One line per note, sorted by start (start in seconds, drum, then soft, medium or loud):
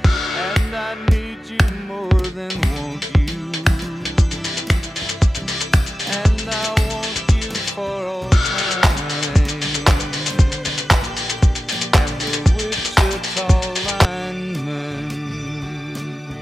0.04 kick loud
0.04 crash medium
0.56 finger snap loud
0.56 kick loud
0.56 tambourine medium
1.08 kick loud
1.59 finger snap loud
1.59 kick loud
1.59 tambourine medium
2.11 kick loud
2.24 closed hi-hat medium
2.50 closed hi-hat medium
2.63 finger snap loud
2.63 kick loud
2.63 tambourine medium
2.76 closed hi-hat medium
3.02 closed hi-hat medium
3.15 kick loud
3.28 closed hi-hat medium
3.54 closed hi-hat medium
3.66 finger snap loud
3.66 kick loud
3.66 tambourine medium
3.79 closed hi-hat medium
4.05 closed hi-hat medium
4.18 kick loud
4.18 shaker medium
4.31 closed hi-hat medium
4.31 shaker medium
4.44 open hi-hat medium
4.44 shaker medium
4.57 closed hi-hat medium
4.57 shaker medium
4.70 finger snap loud
4.70 kick loud
4.70 tambourine medium
4.70 shaker medium
4.83 closed hi-hat medium
4.83 shaker medium
4.96 open hi-hat medium
4.96 shaker soft
5.09 closed hi-hat medium
5.09 shaker medium
5.22 kick loud
5.22 shaker medium
5.35 closed hi-hat medium
5.35 shaker medium
5.48 open hi-hat medium
5.48 shaker medium
5.61 closed hi-hat medium
5.61 shaker medium
5.73 finger snap loud
5.73 kick loud
5.73 tambourine medium
5.73 shaker medium
5.86 closed hi-hat medium
5.86 shaker medium
5.99 open hi-hat medium
5.99 shaker soft
6.12 closed hi-hat medium
6.12 shaker medium
6.25 kick loud
6.25 shaker medium
6.38 closed hi-hat medium
6.38 shaker medium
6.51 open hi-hat medium
6.51 shaker medium
6.64 closed hi-hat medium
6.64 shaker medium
6.77 finger snap loud
6.77 kick loud
6.77 tambourine medium
6.77 shaker medium
6.90 closed hi-hat medium
6.90 shaker medium
7.03 open hi-hat medium
7.03 shaker soft
7.16 closed hi-hat medium
7.16 shaker medium
7.29 kick loud
7.29 shaker medium
7.41 closed hi-hat medium
7.41 shaker medium
7.55 open hi-hat medium
7.55 shaker medium
7.67 closed hi-hat medium
7.67 shaker medium
8.32 kick loud
8.32 crash loud
8.32 shaker medium
8.45 closed hi-hat medium
8.45 shaker medium
8.58 open hi-hat medium
8.58 shaker medium
8.71 closed hi-hat medium
8.71 shaker medium
8.84 kick loud
8.84 clap loud
8.84 tambourine medium
8.84 shaker medium
8.97 closed hi-hat medium
8.97 shaker medium
9.10 open hi-hat medium
9.10 shaker soft
9.23 closed hi-hat medium
9.23 shaker medium
9.35 kick loud
9.35 shaker medium
9.48 closed hi-hat medium
9.48 shaker medium
9.62 open hi-hat medium
9.62 shaker medium
9.74 closed hi-hat medium
9.74 shaker medium
9.87 kick loud
9.87 clap loud
9.87 tambourine medium
9.87 shaker medium
10.00 closed hi-hat medium
10.00 shaker medium
10.13 open hi-hat medium
10.13 shaker soft
10.26 closed hi-hat medium
10.26 shaker medium
10.39 kick loud
10.39 shaker medium
10.52 closed hi-hat medium
10.52 shaker medium
10.65 open hi-hat medium
10.65 shaker medium
10.78 closed hi-hat medium
10.78 shaker medium
10.91 kick loud
10.91 clap loud
10.91 tambourine medium
10.91 shaker medium
11.04 closed hi-hat medium
11.04 shaker medium
11.17 open hi-hat medium
11.17 shaker soft
11.30 closed hi-hat medium
11.30 shaker medium
11.42 kick loud
11.42 shaker medium
11.55 closed hi-hat medium
11.55 shaker medium
11.69 open hi-hat medium
11.69 shaker medium
11.81 closed hi-hat medium
11.81 shaker medium
11.94 kick loud
11.94 clap loud
11.94 tambourine medium
11.94 shaker medium
12.07 closed hi-hat medium
12.07 shaker medium
12.20 open hi-hat medium
12.20 shaker soft
12.33 closed hi-hat medium
12.33 shaker medium
12.46 kick loud
12.46 shaker medium
12.59 closed hi-hat medium
12.59 shaker medium
12.72 open hi-hat medium
12.72 shaker medium
12.85 closed hi-hat medium
12.85 shaker medium
12.98 kick loud
12.98 clap loud
12.98 tambourine medium
12.98 shaker medium
13.11 closed hi-hat medium
13.11 shaker medium
13.24 open hi-hat medium
13.24 shaker medium
13.37 closed hi-hat medium
13.37 shaker medium
13.49 kick loud
13.49 shaker medium
13.62 closed hi-hat medium
13.62 shaker medium
13.75 open hi-hat medium
13.75 shaker medium
13.88 closed hi-hat medium
13.88 shaker medium
14.01 kick loud
14.01 clap loud
14.01 tambourine medium
14.01 shaker medium